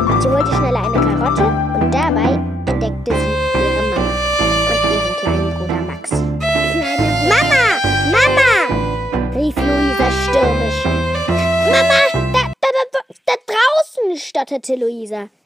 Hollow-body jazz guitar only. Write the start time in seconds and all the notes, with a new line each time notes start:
0.09 D3 F3 B3 D4 G4
0.51 D3 F3 B3 D4 G4
0.95 C3 G3 B3 E4 G4
1.37 C3 G3 B3 E4 G4
1.81 C3 G3 B3 E4 G4
2.24 C3 G3 B3 E4 G4
2.67 C3 E3 D4 G4
3.10 C3 E3 D4 G4
3.54 C3 E3 D4 G4
3.96 C3 E3 D4 G4
4.39 E3 G3 C4 E4 A4
4.83 E3 G3 C4 E4 A4
5.25 E3 G3 C4 E4 A4
5.69 E3 G3 C4 E4 A4
6.11 D3 F3 C4 D4 A4
6.55 D3 F3 C4 D4 A4
6.99 D3 F3 C4 D4 A4
7.41 D3 F3 C4 D4 A4
7.84 D3 F3 B3 D4 G4
8.27 D3 F3 B3 D4 G4
8.69 D3 F3 B3 D4 G4
9.12 D3 F3 B3 D4 G4
9.56 C3 G3 C4 E4 G4
9.99 C3 G3 C4 E4 G4
10.42 C3 G3 C4 E4 G4
10.84 C3 G3 C4 E4 G4
11.28 F3 C4 F4 G4 C5
11.70 F3 C4 F4 G4 C5
12.15 F3 C4 F4 G4 C5